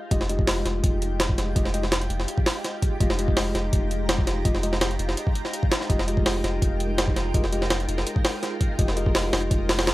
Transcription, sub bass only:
0.11 F1
0.65 F1
0.84 F1
1.56 F1
2.10 F1
3.00 F1
3.55 F1
3.73 F1
4.45 F1
4.99 F1
5.90 F1
6.44 F1
6.62 F1
7.34 F1
7.88 F1
8.79 F1
9.33 F1
9.51 F1

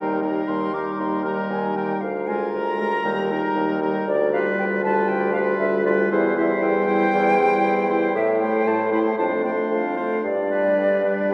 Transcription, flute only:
Already playing: G5
0.22 A#5
0.48 C6
0.74 D6
0.99 C6
1.24 A#5
1.50 G#5
1.76 G5
2.01 F5
2.27 G#5
2.53 A#5
4.07 D5
4.33 F5
4.59 G5
4.83 A5
5.08 G5
5.33 F5
5.59 E5
5.85 D5
6.11 C5
6.36 E5
6.62 G5
8.15 E5
8.41 G5
8.67 A5
8.93 B5
9.18 A5
9.44 G5
9.71 F5
10.25 D5

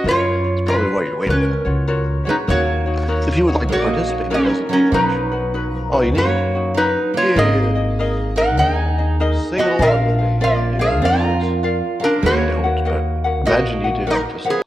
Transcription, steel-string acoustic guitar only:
2.27 G#3
2.49 A#3
3.69 A#3
4.31 F#3
4.69 F#3
4.92 F#3
5.70 F3
6.15 A#3
6.74 F#3
7.14 A#3
7.36 A#3
8.36 D#4
8.57 D#4
9.58 B3
9.79 D4
10.41 A#3
10.79 D4
11.02 F4
12.00 F#3
12.23 A#3
13.45 A#3
14.07 F#3
14.45 F3

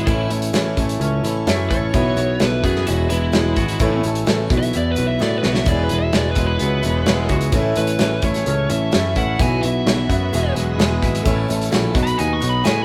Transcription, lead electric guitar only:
0.07 E4
1.70 C#5
2.42 B4
2.64 G#4
2.86 F#4
3.10 E4
4.58 E5
4.77 D5
4.91 B4
5.07 E5
5.23 D5
5.38 B4
5.53 E5
5.68 D5
5.84 B4
5.99 E5
6.14 D5
6.31 B4
6.47 B4
7.77 B4
8.24 C#5
8.71 E5
9.17 F#5
9.41 G#5
9.62 E5
12.03 B5
12.18 G#5
12.33 C#6
12.49 B5
12.64 G#5

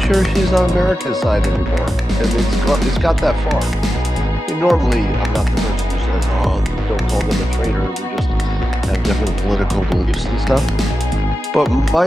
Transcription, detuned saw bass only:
0.47 B1
1.66 A#1
2.09 G#1
2.53 F#1
3.29 G#1
3.95 B1
5.14 A#1
5.57 F#1
6.01 A#1
6.77 G#1
7.42 B1
8.62 A#1
9.05 B1
9.27 F#1
9.82 G#1
10.25 G#1
10.90 B1

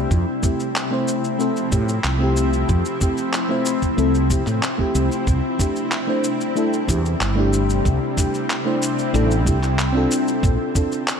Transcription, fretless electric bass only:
0.11 F2
1.72 A2
2.04 C2
2.69 F2
3.98 C2
4.47 A2
4.95 C2
5.27 C2
6.89 E2
7.20 G1
7.85 C2
9.14 A1
9.46 C2
10.43 A#1

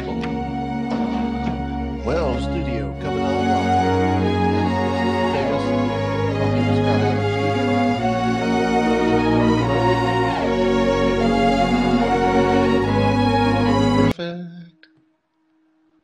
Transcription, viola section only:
0.06 A#3
2.01 C#4
2.97 A#3 C#4
3.82 C#4 D#4
4.23 A#3
4.64 C#4
5.49 B3
5.90 C#4
6.32 B3
7.15 C#4
7.56 B3
7.99 A#3 C#4
8.80 A#3 D#4
9.61 C#4
10.41 A#3
11.21 A#3 C#4
11.60 B3
12.02 A#3 C#4
12.87 B3 C#4

